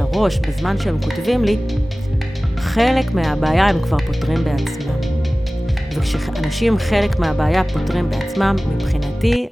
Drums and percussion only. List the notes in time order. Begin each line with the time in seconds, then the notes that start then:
0.13 closed hi-hat
0.35 kick
0.44 finger snap
0.58 closed hi-hat
0.66 cross-stick
0.80 cross-stick, closed hi-hat
1.02 closed hi-hat
1.10 finger snap
1.25 closed hi-hat
1.47 closed hi-hat
1.69 closed hi-hat
1.77 kick
1.91 closed hi-hat
2.13 kick
2.21 finger snap
2.35 closed hi-hat
2.43 kick, cross-stick
2.57 cross-stick, closed hi-hat
2.80 closed hi-hat
2.87 finger snap
3.02 closed hi-hat
3.24 closed hi-hat
3.46 closed hi-hat
3.55 kick
3.68 closed hi-hat
3.91 kick
3.99 finger snap
4.13 closed hi-hat
4.22 cross-stick
4.36 cross-stick, closed hi-hat
4.58 closed hi-hat
4.67 finger snap
4.80 closed hi-hat
5.03 closed hi-hat
5.25 closed hi-hat
5.32 kick
5.46 closed hi-hat
5.69 kick, closed hi-hat
5.77 finger snap
5.91 closed hi-hat
5.99 kick, cross-stick
6.14 cross-stick, closed hi-hat
6.35 closed hi-hat
6.44 finger snap
6.57 closed hi-hat
6.80 closed hi-hat
7.02 closed hi-hat
7.10 kick
7.24 closed hi-hat
7.46 kick
7.54 finger snap
7.69 closed hi-hat
7.77 cross-stick
7.91 cross-stick, closed hi-hat
8.13 closed hi-hat
8.21 finger snap
8.35 closed hi-hat
8.58 closed hi-hat
8.80 closed hi-hat
8.87 kick
9.02 closed hi-hat
9.24 kick
9.32 finger snap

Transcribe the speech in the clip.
הראש בזמן שהם כותבים לי, חלק מהבעיה הם כבר פותרים בעצמם. וכשאנשים חלק מהבעיה פותרים בעצמם, מבחינתי